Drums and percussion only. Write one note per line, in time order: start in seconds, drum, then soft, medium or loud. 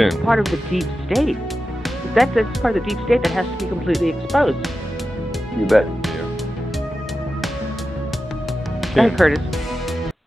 0.11 closed hi-hat medium
0.46 kick loud
0.46 snare loud
0.46 closed hi-hat medium
0.81 closed hi-hat medium
1.16 kick loud
1.16 closed hi-hat medium
1.50 closed hi-hat medium
1.85 kick loud
1.85 snare loud
1.85 closed hi-hat medium
2.20 closed hi-hat medium
2.55 kick loud
2.55 closed hi-hat medium
2.90 closed hi-hat medium
3.25 kick loud
3.25 snare loud
3.25 closed hi-hat medium
3.60 closed hi-hat medium
3.95 kick loud
3.95 closed hi-hat medium
4.30 closed hi-hat medium
4.64 kick loud
4.64 snare loud
4.64 closed hi-hat medium
5.00 closed hi-hat medium
5.34 kick loud
5.34 closed hi-hat medium
5.69 closed hi-hat medium
6.04 kick loud
6.04 snare loud
6.04 closed hi-hat medium
6.39 closed hi-hat medium
6.74 kick loud
6.74 closed hi-hat medium
7.09 closed hi-hat medium
7.44 kick loud
7.44 snare loud
7.44 closed hi-hat medium
7.79 closed hi-hat medium
8.13 kick loud
8.13 closed hi-hat medium
8.13 high tom medium
8.31 high tom medium
8.49 closed hi-hat medium
8.49 high tom medium
8.66 mid tom medium
8.83 kick loud
8.83 snare loud
8.83 closed hi-hat medium
8.83 mid tom medium
9.18 closed hi-hat medium
9.18 mid tom medium
9.36 mid tom medium
9.53 kick loud
9.53 closed hi-hat loud
9.53 crash loud
9.88 closed hi-hat medium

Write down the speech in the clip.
part of the deep state. That's that's part of the deep state that has to be completely exposed. You bet. Yeah. Ahead, Curtis.